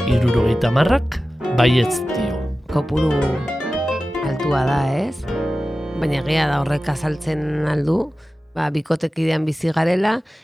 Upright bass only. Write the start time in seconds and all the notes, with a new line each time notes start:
0.10 F2
0.36 D#2
0.63 A#1
0.89 D2
1.15 D#2
1.67 F2
2.07 muted upright bass stroke
2.18 C2
2.59 muted upright bass stroke
2.69 F2
2.95 D2
3.21 D#2
3.73 F2
4.13 muted upright bass stroke
4.24 C2
4.66 muted upright bass stroke
4.76 F2
5.18 C2
5.28 A#1